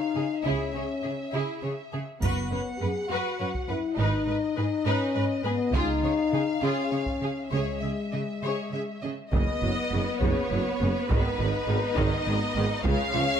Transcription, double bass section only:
0.45 0.72 C#2 soft
2.22 2.50 F#1 soft
3.98 4.25 G#1 soft
5.72 6.00 C#2 medium
7.52 7.80 C#2 soft
9.33 9.41 F#1 soft
9.62 9.70 F#1 soft
9.91 9.99 F#1 soft
10.22 10.30 F#1 soft
10.52 10.60 F#1 soft
10.81 10.89 F#1 soft
11.10 11.18 G#1 medium
11.39 11.47 G#1 soft
11.68 11.76 G#1 soft
11.97 12.05 G#1 medium
12.27 12.35 G#1 soft
12.56 12.64 G#1 soft
12.85 12.93 C#2 medium
13.14 13.22 C#2 medium

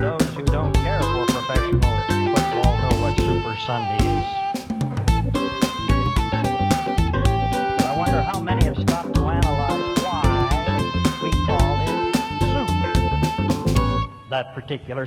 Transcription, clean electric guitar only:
0.00 0.16 C#4 medium
0.10 muted clean electric guitar stroke soft
0.21 muted clean electric guitar stroke soft
0.36 muted clean electric guitar stroke soft
0.46 0.63 C#4 medium
0.46 0.62 G4 medium
0.46 0.62 B4 medium
0.63 0.79 C#4 medium
0.63 0.79 G4 medium
0.63 0.78 C#5 medium
1.00 1.24 F4 loud
1.00 1.24 A4 loud
1.00 1.25 C5 loud
1.28 muted clean electric guitar stroke soft
1.54 1.74 F4 medium
1.54 1.71 A4 medium
1.54 1.69 C5 medium
1.71 muted clean electric guitar stroke soft
1.81 muted clean electric guitar stroke soft
1.98 muted clean electric guitar stroke medium
2.09 2.32 F4 medium
2.09 2.25 A4 medium
2.09 2.24 C5 loud
2.25 muted clean electric guitar stroke soft
2.35 muted clean electric guitar stroke soft
2.52 2.62 F4 medium
2.52 2.62 A4 medium
2.52 2.63 D5 medium
2.79 muted clean electric guitar stroke medium
2.90 3.10 F4 loud
2.90 3.10 A4 loud
2.90 3.11 D5 loud
3.17 3.37 F4 loud
3.17 3.38 A4 loud
3.17 3.38 D5 loud
3.99 4.19 F4 loud
3.99 4.19 A4 loud
3.99 4.18 C5 medium
5.34 5.57 C#4 medium
5.34 5.58 G4 medium
5.34 5.58 C#5 loud
5.62 muted clean electric guitar stroke soft
5.88 6.08 C#4 medium
5.88 6.05 G4 medium
5.88 6.05 C#5 medium
6.05 muted clean electric guitar stroke soft
6.16 muted clean electric guitar stroke soft
6.32 6.42 C#4 medium
6.32 6.42 G4 medium
6.32 6.44 C#5 medium
6.43 muted clean electric guitar stroke soft
6.59 muted clean electric guitar stroke soft
6.70 muted clean electric guitar stroke soft
6.86 muted clean electric guitar stroke medium
7.13 7.35 C#4 medium
7.13 7.35 G4 medium
7.13 7.34 C#5 medium
7.52 7.75 C#4 medium
7.52 7.75 G4 medium
7.52 7.76 B4 medium
7.79 muted clean electric guitar stroke soft
8.06 8.25 C#4 medium
8.06 8.22 G4 medium
8.06 8.22 C#5 medium
8.22 muted clean electric guitar stroke soft
8.33 muted clean electric guitar stroke soft
8.49 8.59 C#4 medium
8.49 8.60 G4 medium
8.49 8.60 B4 medium
8.60 muted clean electric guitar stroke soft
8.77 muted clean electric guitar stroke medium
8.87 muted clean electric guitar stroke soft
9.04 muted clean electric guitar stroke soft
9.14 9.37 C#4 medium
9.14 9.31 G4 medium
9.14 9.31 C#5 loud
9.31 muted clean electric guitar stroke medium
9.69 9.92 F4 medium
9.69 9.92 A4 medium
9.69 9.93 D5 loud
9.96 muted clean electric guitar stroke soft
10.23 10.42 F4 medium
10.23 10.39 A4 medium
10.23 10.39 D5 medium
10.39 muted clean electric guitar stroke soft
10.51 muted clean electric guitar stroke soft
10.67 10.77 F4 medium
10.67 10.78 A4 medium
10.67 10.79 D5 medium
10.78 muted clean electric guitar stroke soft
10.94 muted clean electric guitar stroke soft
11.05 muted clean electric guitar stroke soft
11.21 muted clean electric guitar stroke soft
11.48 11.70 F4 medium
11.48 11.69 A4 medium
11.48 11.69 D5 medium
11.86 12.09 F4 medium
11.86 12.10 A4 loud
11.86 12.10 C5 loud
12.41 12.60 F4 medium
12.41 12.57 A4 medium
12.41 12.57 D5 medium
12.57 muted clean electric guitar stroke soft
12.68 muted clean electric guitar stroke soft
12.84 12.94 F4 medium
12.84 12.95 A4 medium
12.84 12.96 C5 medium
12.96 muted clean electric guitar stroke soft
13.11 muted clean electric guitar stroke soft
13.22 muted clean electric guitar stroke soft
13.38 muted clean electric guitar stroke medium
13.48 13.71 F4 medium
13.48 13.65 A4 medium
13.48 13.65 D5 medium
13.65 muted clean electric guitar stroke soft
13.75 13.94 C#4 medium
13.75 13.95 G4 medium
13.75 13.95 B4 medium

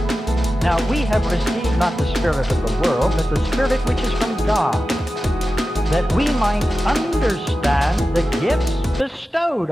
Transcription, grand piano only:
0.00 0.27 E3 medium
0.00 0.27 A3 medium
0.00 0.28 B3 medium
0.00 1.14 G#4 loud
0.00 0.28 A4 medium
0.00 0.63 B4 loud
0.27 0.37 E3 medium
0.27 0.37 A3 medium
0.27 0.37 B3 medium
0.27 0.38 A4 medium
0.60 1.10 E3 medium
0.60 1.11 A3 medium
0.60 1.11 B3 medium
0.60 1.12 B4 loud
1.12 1.62 E3 medium
1.12 1.62 A3 medium
1.12 1.63 B3 medium
1.12 1.63 G#4 loud
1.64 1.74 E3 medium
1.64 1.74 A3 medium
1.64 1.74 B3 medium
1.64 1.75 A4 medium
1.98 2.32 E3 medium
1.98 2.32 A3 medium
1.98 2.32 B3 medium
1.98 2.32 B4 medium
2.49 2.99 E3 medium
2.49 2.99 G#3 medium
2.49 3.00 D#4 medium
2.49 3.00 F#4 loud
3.01 3.11 E3 medium
3.01 3.11 G#3 medium
3.01 3.12 D#4 medium
3.01 3.12 G#4 medium
3.34 3.84 E3 medium
3.34 3.85 G#3 medium
3.34 3.85 D#4 medium
3.34 3.86 B4 medium
3.86 4.36 E3 medium
3.86 4.36 G#3 medium
3.86 4.37 D#4 medium
3.86 4.37 F#4 loud
4.38 4.48 E3 medium
4.38 4.48 G#3 medium
4.38 4.49 D#4 medium
4.38 4.49 G#4 medium
4.72 5.21 E3 medium
4.72 5.22 G#3 medium
4.72 5.22 D#4 medium
4.72 5.23 B4 loud
5.23 5.73 E3 medium
5.23 5.73 G#3 medium
5.23 5.74 D#4 medium
5.23 5.74 F#4 loud
5.75 5.85 E3 medium
5.75 5.86 G#3 medium
5.75 5.86 D#4 medium
5.75 5.86 G#4 medium
6.09 6.59 E3 medium
6.09 6.59 G#3 medium
6.09 6.60 D#4 medium
6.09 6.60 B4 loud
6.60 7.10 E3 loud
6.60 7.11 G#3 medium
6.60 7.11 D#4 medium
6.60 7.11 F#4 loud
7.12 7.23 E3 medium
7.12 7.23 G#3 medium
7.12 7.23 D#4 medium
7.12 7.23 G#4 medium
7.46 7.96 E3 medium
7.46 7.96 G#3 medium
7.46 7.97 D#4 medium
7.46 7.97 B4 medium
7.97 8.47 E3 medium
7.97 8.48 A3 medium
7.97 8.48 B3 medium
7.97 8.49 G#4 loud
8.49 8.60 E3 medium
8.49 8.60 A3 medium
8.49 8.60 B3 medium
8.49 8.60 A4 medium
8.83 9.01 E3 medium
8.83 9.01 A3 medium
8.83 9.01 B3 medium
8.83 9.01 B4 medium

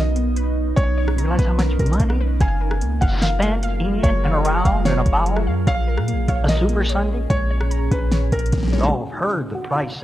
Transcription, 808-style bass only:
0.00 0.73 B1 loud
0.77 1.36 B1 loud
1.39 1.78 B1 loud
1.79 1.99 B1 loud
2.00 2.39 B1 loud
2.41 2.83 F#1 loud
2.81 3.01 C#2 loud
3.02 4.00 F#1 loud
4.04 4.63 F#1 loud
4.65 5.04 F#1 loud
5.06 5.48 F#1 loud
5.47 5.66 F#2 loud
5.67 5.99 A#1 loud
5.98 6.14 A#2 loud
6.13 6.27 A#1 loud
6.28 7.26 A#1 loud
7.30 7.89 A#1 loud
7.92 8.31 A#1 loud
8.32 8.52 A#1 loud
8.53 8.92 A#1 loud

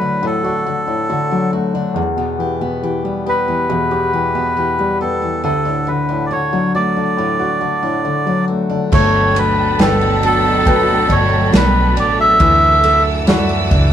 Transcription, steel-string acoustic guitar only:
0.00 0.22 D3 medium
0.00 0.43 D4 soft
0.00 0.65 F#4 medium
0.23 2.06 D3 medium
0.45 0.86 D4 soft
0.67 1.08 F#4 medium
0.88 1.30 D4 soft
1.10 1.52 F#4 soft
1.31 1.74 D4 soft
1.53 2.05 F#4 soft
1.75 2.06 D4 soft
1.96 3.68 E2 medium
2.17 2.60 B3 soft
2.40 2.82 G4 soft
2.61 3.04 B3 soft
2.83 3.25 G4 medium
3.05 3.47 B3 soft
3.26 4.12 G4 medium
3.48 3.90 B3 soft
3.70 5.53 E2 medium
3.91 4.34 B3 soft
4.13 4.56 G4 soft
4.35 4.78 B3 soft
4.57 5.00 G4 soft
4.79 5.21 B3 soft
5.01 5.53 G4 soft
5.22 5.53 B3 soft
5.44 7.18 D3 medium
5.65 6.08 D4 soft
5.87 6.29 F#4 soft
6.09 6.53 D4 soft
6.31 6.73 F#4 medium
6.53 6.96 D4 soft
6.75 7.60 F#4 medium
6.97 7.39 D4 soft
7.18 10.68 D3 medium
7.39 7.82 D4 soft
7.61 8.04 F#4 soft
7.83 8.26 D4 soft
8.05 8.47 F#4 soft
8.27 8.69 D4 soft
8.48 8.91 F#4 soft
8.70 10.22 D4 soft
8.92 9.78 A4 medium
9.35 10.64 B3 medium
9.79 12.40 A4 medium
10.23 11.08 D4 medium
10.65 11.51 B3 medium
11.08 11.96 D4 medium
11.52 12.49 B3 medium
11.96 13.30 D4 medium
12.40 13.26 E4 medium
12.84 13.92 A3 medium
13.27 13.92 E4 medium
13.71 13.92 D4 medium

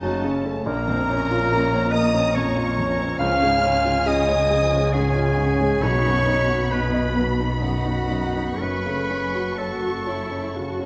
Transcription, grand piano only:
0.00 0.64 F#2 medium
0.00 0.24 C#3 soft
0.00 0.03 C#4 soft
0.00 0.37 C#4 soft
0.00 0.70 F#4 soft
0.00 0.70 A4 soft
0.00 0.70 C#5 soft
0.24 0.58 C#3 soft
0.45 0.67 C#4 soft
0.66 3.16 A#1 medium
0.88 1.22 F2 soft
1.10 1.44 C#4 soft
1.31 1.65 F4 soft
1.52 1.86 A#4 medium
1.74 2.07 C#5 medium
1.94 2.27 A#4 medium
2.14 2.48 C#4 soft
2.36 2.69 F2 soft
2.56 2.90 C#4 soft
2.77 3.12 F2 soft
2.98 3.20 C#4 soft
3.20 5.79 C#2 medium
3.43 3.77 G#2 soft
3.63 3.98 C#4 soft
3.85 4.20 F4 soft
4.06 4.41 G#4 soft
4.28 4.63 C#5 soft
4.50 4.84 G#4 soft
4.72 5.06 C#4 soft
4.93 5.29 G#2 soft
5.15 5.52 C#4 soft
5.37 5.74 G#2 soft
5.60 5.83 C#4 soft
5.83 8.58 B1 medium
6.06 6.41 F#2 soft
6.27 6.63 D#4 soft
6.50 6.85 F#4 soft
6.72 7.08 B4 soft
6.94 7.30 D#5 soft
7.16 7.53 B4 soft
7.40 7.77 D#4 soft
7.62 8.01 F#2 soft
7.85 8.26 D#4 soft
8.11 8.52 F#2 soft
8.37 8.62 D#4 soft
8.61 10.85 F#2 soft
8.86 9.26 C#3 soft
9.11 9.50 C#4 soft
9.34 9.74 F#4 soft
9.58 9.98 C#5 soft
9.82 10.22 F#4 soft
10.07 10.46 C#5 soft
10.31 10.70 C#4 soft
10.55 10.85 C#3 soft
10.79 10.85 C#4 soft

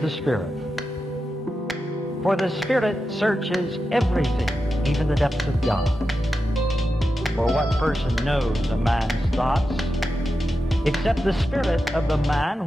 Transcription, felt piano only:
1.47 2.53 F3 medium
3.08 4.14 G3 medium
4.01 5.07 B3 medium
4.47 5.53 D4 medium
7.01 7.89 E4 medium
7.21 8.07 G4 medium
7.34 8.18 A4 medium
9.32 10.38 D4 medium
10.71 11.59 E4 medium
11.63 12.45 D4 medium

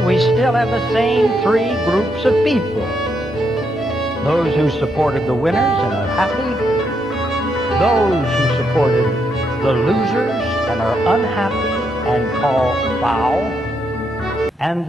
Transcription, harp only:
0.00 0.12 E2 medium
0.00 0.12 B2 medium
0.00 0.12 G3 medium
0.00 0.33 A3 medium
0.00 2.50 B3 soft
0.00 0.34 C#4 medium
0.00 0.35 E4 medium
0.07 0.66 A2 medium
0.33 0.88 A3 medium
0.33 0.89 C#4 soft
0.33 0.90 E4 soft
0.62 1.21 E2 medium
0.89 1.42 A3 soft
0.89 1.49 C#4 soft
0.89 1.43 E4 medium
1.16 1.75 A2 medium
1.43 1.95 A3 soft
1.43 1.96 D4 soft
1.43 1.97 E4 soft
1.70 2.29 E2 medium
1.96 2.49 A3 soft
1.96 3.65 D4 soft
1.96 4.58 E4 medium
2.24 2.84 G2 medium
2.50 3.05 A3 soft
2.50 3.06 B3 soft
2.50 3.06 G4 soft
2.78 3.38 D2 medium
3.06 3.58 A3 medium
3.06 5.78 B3 soft
3.06 3.60 G4 medium
3.32 3.93 A2 medium
3.58 4.14 A3 soft
3.58 4.14 C#4 soft
3.58 4.15 G4 medium
3.86 4.47 E2 medium
4.14 4.68 A3 medium
4.14 4.47 C#4 soft
4.14 4.76 G4 medium
4.41 5.56 D2 medium
4.68 5.23 A3 soft
4.68 5.24 D4 soft
4.68 5.24 F#4 medium
4.96 5.56 A2 medium
5.23 6.85 A3 medium
5.23 6.93 D4 soft
5.23 5.56 F#4 medium
5.50 6.11 G2 medium
5.76 6.31 G3 soft
5.76 6.32 B3 soft
5.76 6.33 E4 medium
6.04 6.66 D2 medium
6.32 6.66 G3 medium
6.32 6.85 B3 soft
6.32 7.97 E4 medium
6.59 7.20 A2 medium
6.86 7.38 A3 medium
6.86 7.41 B3 soft
6.86 7.44 C#4 medium
7.13 7.67 E2 medium
7.39 9.04 A3 soft
7.39 7.96 B3 soft
7.44 9.04 C#4 medium
7.68 8.83 E2 medium
7.96 8.50 G3 soft
7.96 8.51 B3 soft
7.96 8.52 E4 soft
8.22 8.83 B2 medium
8.51 8.83 G3 medium
8.51 11.22 B3 soft
8.51 9.05 E4 medium
8.78 9.38 A2 medium
9.04 9.60 A3 soft
9.04 9.61 C#4 soft
9.04 9.61 E4 medium
9.33 9.92 E2 medium
9.60 10.13 A3 soft
9.60 10.20 C#4 soft
9.60 10.15 E4 medium
9.86 10.46 A2 medium
10.14 10.68 A3 soft
10.14 10.68 D4 soft
10.14 10.69 E4 soft
10.41 11.01 E2 medium
10.68 11.22 A3 medium
10.68 12.36 D4 soft
10.68 13.30 E4 soft
10.96 11.55 G2 medium
11.22 11.75 A3 medium
11.22 11.76 B3 soft
11.22 11.76 G4 medium
11.50 12.09 D2 medium
11.76 12.29 A3 medium
11.76 14.49 B3 soft
11.76 12.30 G4 medium
12.03 12.63 A2 medium
12.30 12.82 A3 medium
12.30 12.83 C#4 soft
12.30 12.83 G4 soft
12.57 13.17 E2 medium
12.83 13.37 A3 medium
12.83 13.16 C#4 soft
12.83 13.45 G4 medium
13.10 14.17 D2 medium
13.38 13.92 A3 soft
13.38 13.92 D4 soft
13.38 13.93 F#4 medium
13.64 14.25 A2 medium
13.92 14.46 A3 soft
13.92 14.46 D4 soft
13.92 14.49 F#4 medium
14.18 14.49 D2 medium
14.46 14.49 F#3 medium

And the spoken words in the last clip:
we still have the same three groups of people. Those who supported the winners and are happy. Those who supported the losers and are unhappy and call foul. And